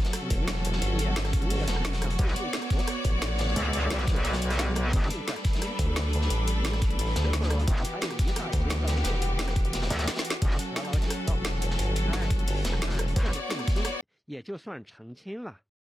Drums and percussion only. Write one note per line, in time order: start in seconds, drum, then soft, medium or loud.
0.05 snare medium
0.05 closed hi-hat soft
0.13 cross-stick soft
0.13 closed hi-hat loud
0.13 closed hi-hat medium
0.30 kick medium
0.30 closed hi-hat medium
0.48 snare loud
0.48 closed hi-hat loud
0.48 closed hi-hat medium
0.65 closed hi-hat medium
0.73 snare medium
0.82 closed hi-hat medium
0.99 closed hi-hat medium
1.16 snare loud
1.16 closed hi-hat medium
1.16 closed hi-hat loud
1.25 cross-stick soft
1.25 snare medium
1.25 closed hi-hat soft
1.33 kick loud
1.33 closed hi-hat medium
1.42 closed hi-hat soft
1.50 closed hi-hat medium
1.50 open hi-hat medium
1.68 snare loud
1.68 closed hi-hat medium
1.76 cross-stick soft
1.84 snare loud
1.84 closed hi-hat medium
1.93 snare loud
1.93 closed hi-hat medium
2.02 cross-stick medium
2.02 closed hi-hat medium
2.10 closed hi-hat medium
2.18 kick loud
2.18 closed hi-hat medium
2.28 snare soft
2.36 closed hi-hat medium
2.53 snare loud
2.53 closed hi-hat medium
2.62 cross-stick soft
2.62 closed hi-hat soft
2.70 kick loud
2.70 snare soft
2.70 closed hi-hat medium
2.79 snare medium
2.79 closed hi-hat soft
2.88 cross-stick medium
2.88 closed hi-hat loud
2.88 closed hi-hat medium
3.04 kick medium
3.04 closed hi-hat medium
3.22 snare loud
3.22 closed hi-hat medium
3.38 snare loud
3.38 closed hi-hat medium
3.48 snare soft
3.56 closed hi-hat medium
3.56 closed hi-hat loud
3.73 closed hi-hat medium
3.90 snare loud
3.90 closed hi-hat medium
3.99 cross-stick soft
3.99 snare medium
3.99 closed hi-hat soft
4.07 kick loud
4.07 snare loud
4.07 closed hi-hat medium
4.16 closed hi-hat soft
4.25 snare soft
4.25 closed hi-hat medium
4.33 snare loud
4.33 closed hi-hat medium
4.42 closed hi-hat medium
4.50 cross-stick soft
4.50 snare soft
4.50 closed hi-hat medium
4.50 closed hi-hat soft
4.59 snare loud
4.59 closed hi-hat medium
4.75 cross-stick medium
4.75 closed hi-hat medium
4.93 kick loud
4.93 closed hi-hat medium
5.03 snare soft
5.10 closed hi-hat medium
5.28 snare loud
5.28 closed hi-hat medium
5.28 closed hi-hat loud
5.36 cross-stick soft
5.36 closed hi-hat soft
5.44 kick loud
5.44 snare soft
5.44 closed hi-hat medium
5.53 snare medium
5.53 closed hi-hat soft
5.62 cross-stick soft
5.62 closed hi-hat medium
5.79 kick medium
5.79 closed hi-hat medium
5.96 snare loud
5.96 closed hi-hat medium
6.13 closed hi-hat medium
6.22 snare soft
6.30 closed hi-hat medium
6.47 closed hi-hat medium
6.64 snare loud
6.64 closed hi-hat medium
6.64 closed hi-hat loud
6.73 cross-stick soft
6.73 snare medium
6.73 closed hi-hat soft
6.82 kick loud
6.82 closed hi-hat medium
6.90 closed hi-hat soft
6.99 closed hi-hat medium
6.99 open hi-hat medium
7.16 snare loud
7.16 closed hi-hat medium
7.25 cross-stick soft
7.33 snare loud
7.33 closed hi-hat medium
7.42 snare loud
7.42 closed hi-hat medium
7.50 cross-stick medium
7.50 closed hi-hat medium
7.59 closed hi-hat medium
7.67 kick loud
7.67 closed hi-hat medium
7.76 snare soft
7.84 closed hi-hat medium
8.01 snare loud
8.01 closed hi-hat loud
8.10 cross-stick soft
8.10 closed hi-hat soft
8.19 kick loud
8.19 snare soft
8.19 closed hi-hat medium
8.27 snare medium
8.27 closed hi-hat soft
8.36 cross-stick soft
8.36 closed hi-hat medium
8.36 closed hi-hat loud
8.52 kick medium
8.52 closed hi-hat medium
8.70 snare loud
8.70 closed hi-hat medium
8.70 closed hi-hat loud
8.87 snare loud
8.87 closed hi-hat medium
8.96 snare soft
9.04 snare loud
9.04 closed hi-hat loud
9.04 closed hi-hat medium
9.22 closed hi-hat medium
9.39 snare loud
9.39 closed hi-hat loud
9.39 closed hi-hat medium
9.48 cross-stick soft
9.48 snare medium
9.48 closed hi-hat soft
9.56 kick loud
9.56 closed hi-hat medium
9.65 closed hi-hat soft
9.73 snare loud
9.73 closed hi-hat medium
9.73 closed hi-hat loud
9.82 snare loud
9.82 closed hi-hat medium
9.90 snare loud
9.90 closed hi-hat medium
9.99 cross-stick soft
9.99 snare loud
9.99 closed hi-hat soft
9.99 closed hi-hat medium
10.08 snare medium
10.08 snare loud
10.08 closed hi-hat loud
10.08 closed hi-hat medium
10.15 snare loud
10.15 closed hi-hat medium
10.19 snare medium
10.25 closed hi-hat medium
10.30 snare loud
10.30 closed hi-hat medium
10.42 kick loud
10.42 closed hi-hat loud
10.42 closed hi-hat medium
10.51 snare soft
10.59 closed hi-hat medium
10.76 snare loud
10.76 closed hi-hat loud
10.85 cross-stick soft
10.85 closed hi-hat soft
10.93 kick loud
10.93 snare soft
10.93 closed hi-hat medium
11.02 snare medium
11.02 closed hi-hat soft
11.10 cross-stick medium
11.10 closed hi-hat medium
11.10 closed hi-hat loud
11.28 kick medium
11.28 closed hi-hat medium
11.44 snare loud
11.44 closed hi-hat medium
11.44 closed hi-hat loud
11.62 closed hi-hat medium
11.71 snare medium
11.79 closed hi-hat loud
11.96 closed hi-hat medium
12.13 snare loud
12.13 closed hi-hat loud
12.13 closed hi-hat medium
12.22 cross-stick soft
12.22 snare medium
12.22 closed hi-hat soft
12.30 kick loud
12.30 closed hi-hat medium
12.39 closed hi-hat soft
12.48 closed hi-hat loud
12.48 open hi-hat medium
12.65 snare loud
12.65 closed hi-hat medium
12.73 cross-stick soft
12.82 snare loud
12.82 closed hi-hat loud
12.82 closed hi-hat medium
12.89 snare loud
12.89 closed hi-hat medium
12.99 cross-stick medium
12.99 closed hi-hat medium
13.08 closed hi-hat medium
13.16 kick loud
13.16 closed hi-hat medium
13.25 snare soft
13.33 closed hi-hat medium
13.50 snare loud
13.50 closed hi-hat loud
13.50 closed hi-hat medium
13.59 cross-stick soft
13.59 closed hi-hat soft
13.68 kick loud
13.68 snare soft
13.68 closed hi-hat medium
13.76 snare medium
13.76 closed hi-hat soft
13.85 cross-stick soft
13.85 closed hi-hat medium
13.85 closed hi-hat loud